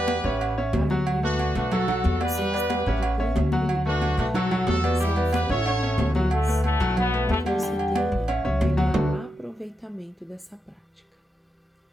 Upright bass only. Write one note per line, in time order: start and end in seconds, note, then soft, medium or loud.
0.00 0.19 E2 medium
0.24 0.70 A1 medium
0.73 1.50 D2 loud
1.55 2.01 B1 loud
2.05 2.81 E2 loud
2.86 3.32 A1 medium
3.36 4.12 D2 loud
4.17 4.64 B1 loud
4.67 5.44 E2 loud
5.49 5.95 A1 medium
5.98 6.75 D2 loud
6.80 7.26 B1 loud
7.29 8.06 E2 medium
8.12 8.42 A1 medium
8.45 8.60 C#2 medium
8.61 8.90 D2 loud
8.94 9.10 D2 loud